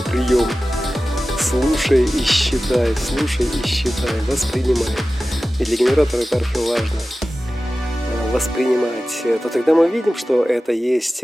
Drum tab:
RD |x---x---x---x---|x---x---x---x---|x---x---x---x---|x---x---x---x---|
HH |xxoxxxoxxxo-xxox|xxoxxxoxxxoxxxox|xxoxxxoxxxo-xxox|xxoxxxoxxxoxxxox|
TB |xx-xxx-xxx-xxx-x|xx-xxx-xxx-xxx-x|xx-xxx-xxx-xxx-x|-x-x-x-xxx-x-x-x|
CP |----x-------x---|----x----x--x---|----x-------x---|----x----x--x---|
SD |-----r-----r--r-|-----r----r-----|-----r-----r--r-|-----r----r-----|
FT |----------------|----------------|----------------|----------------|
BD |o---o---o---o---|o---o---o---o---|o---o---o---o---|o---o---o---o---|

RD |----------------|----------------|
HH |o---------------|----------------|
TB |----------------|----------------|
CP |----------------|----------------|
SD |o---------------|----------------|
FT |o---------------|----------------|
BD |----------------|----------------|